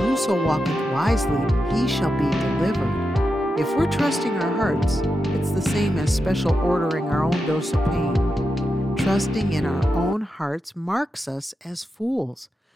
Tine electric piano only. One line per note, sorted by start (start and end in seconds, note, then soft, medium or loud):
0.00 1.02 A#3 medium
0.00 1.03 D4 medium
0.00 1.03 F4 medium
0.00 1.04 G4 medium
1.07 1.29 A#3 medium
1.07 1.29 D4 medium
1.07 1.30 F4 medium
1.07 1.30 G4 medium
3.14 4.35 A#3 medium
3.14 4.36 D4 medium
3.14 4.36 E4 medium
3.14 4.37 G4 medium
4.40 4.62 A#3 medium
4.40 4.62 D4 medium
4.40 4.63 E4 medium
4.40 4.63 A4 medium
6.47 7.68 A#3 medium
6.47 7.69 D4 medium
6.47 7.69 F4 medium
6.47 7.70 G4 medium
7.73 7.96 A#3 medium
7.73 7.96 D4 medium
7.73 7.96 F4 medium
7.73 7.96 G4 medium
9.81 10.13 A#3 medium
9.81 10.13 D4 medium
9.81 10.13 E4 medium
9.81 10.13 A4 medium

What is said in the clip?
whoso walketh wisely, he shall be delivered. If we're trusting our hearts, it's the same as special ordering our own dose of pain. Trusting in our own hearts marks us as fools,